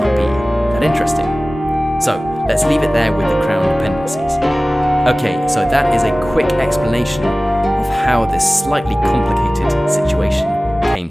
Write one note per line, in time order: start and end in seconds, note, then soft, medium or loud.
0.00 0.39 C2 medium
0.00 0.02 A#2 medium
0.00 0.83 A#2 medium
0.00 0.80 G#3 medium
0.00 0.91 G#3 medium
0.00 0.03 A#3 medium
0.00 0.80 A#3 medium
0.00 0.83 A#3 medium
0.00 0.04 D#4 loud
0.00 0.80 D#4 loud
0.00 1.23 D#4 medium
0.00 0.83 D#4 medium
0.00 0.85 G4 medium
0.00 0.05 G#4 loud
0.05 0.84 G#4 medium
0.05 0.27 C5 medium
0.26 0.87 D5 medium
0.44 0.79 A#1 medium
0.81 1.54 D#1 loud
0.81 2.17 D#3 medium
0.81 1.23 D#3 medium
0.81 4.40 D#3 medium
0.81 3.60 A#3 medium
0.81 2.18 D4 medium
0.81 2.18 F4 medium
0.81 0.90 F#4 medium
0.81 4.40 G4 medium
0.81 1.24 F5 medium
0.91 2.22 G4 medium
1.23 3.62 D#3 medium
1.23 2.03 F4 medium
1.23 2.46 G5 loud
1.64 1.99 D#1 loud
2.03 4.83 F4 medium
2.24 2.31 G1 soft
2.44 3.39 G1 medium
2.44 2.84 D#5 loud
2.62 3.13 D#3 medium
2.62 3.13 D4 medium
2.62 3.14 F4 medium
2.62 3.14 A#4 medium
2.83 3.71 D4 medium
2.83 3.27 D5 loud
3.22 3.60 D#3 medium
3.22 3.63 D4 medium
3.22 3.62 F4 medium
3.22 3.64 A#4 medium
3.22 3.47 C5 medium
3.45 4.07 C#5 medium
3.62 3.99 D#1 loud
3.62 4.30 D#3 medium
3.62 4.43 D#3 medium
3.62 4.30 C#4 medium
3.62 4.31 F4 medium
3.62 4.31 G4 medium
4.05 4.44 F5 loud
4.24 4.41 C#1 medium
4.42 5.14 D1 loud
4.42 5.60 D3 loud
4.42 7.93 D3 medium
4.42 7.20 D3 medium
4.42 7.20 F#3 medium
4.42 7.20 A#3 medium
4.42 5.61 C4 medium
4.42 7.20 C4 medium
4.42 5.61 D4 medium
4.42 5.61 F#4 medium
4.42 4.50 A4 medium
4.42 5.23 A#4 medium
4.42 5.67 F#5 loud
4.51 5.65 A#4 loud
4.83 6.02 F#4 medium
5.23 7.64 A#4 medium
5.44 5.52 F1 soft
5.64 6.34 F1 loud
5.64 6.07 F5 loud
5.82 6.33 D3 medium
5.82 6.33 C4 medium
5.82 6.34 F4 medium
5.82 6.34 F#4 medium
5.82 6.34 A#4 medium
6.03 7.31 F#4 medium
6.03 6.44 D#5 loud
6.42 6.79 F#1 medium
6.42 7.22 D3 medium
6.42 7.23 C4 medium
6.42 7.22 F4 medium
6.42 7.23 F#4 medium
6.42 7.23 A#4 medium
6.42 6.67 C5 loud
6.65 7.27 D5 loud
6.84 7.25 F1 loud
7.22 7.94 G1 loud
7.22 10.80 D3 medium
7.22 8.57 G3 medium
7.22 7.62 G3 medium
7.22 10.80 G3 medium
7.22 8.58 D4 medium
7.22 8.58 F4 medium
7.22 10.80 A#4 medium
7.22 8.59 A#4 medium
7.22 7.64 F5 loud
7.63 10.83 G3 medium
7.63 8.43 A#4 medium
7.63 8.80 G5 loud
8.03 8.39 G1 loud
8.03 9.23 F4 medium
8.43 10.95 A#4 medium
8.64 8.72 A#1 soft
8.84 9.79 A#1 loud
8.84 9.27 G#5 loud
9.02 9.53 G3 medium
9.02 9.54 D4 medium
9.02 9.54 F4 medium
9.02 9.54 A#4 medium
9.23 10.83 F4 medium
9.23 9.67 A#5 loud
9.62 10.64 D3 medium
9.62 10.64 G3 medium
9.62 10.65 F4 medium
9.62 10.65 A#4 medium
9.62 9.87 D5 loud
9.85 10.37 D#5 loud
10.04 10.39 C2 medium
10.38 10.47 E5 medium
10.45 10.87 F5 loud
10.64 10.81 A1 medium
10.82 10.95 A#1 loud
10.82 10.95 A#2 loud
10.82 10.95 A#2 medium
10.82 10.95 G#3 medium
10.82 10.95 A#3 medium
10.82 10.90 D4 medium
10.82 10.95 D#4 medium
10.82 10.95 F4 medium
10.82 10.95 G#4 loud
10.82 10.95 G5 loud
10.90 10.95 D#4 medium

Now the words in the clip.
not be that interesting. So let's leave it there with the crown dependencies. Okay, so that is a quick explanation of how this slightly complicated situation came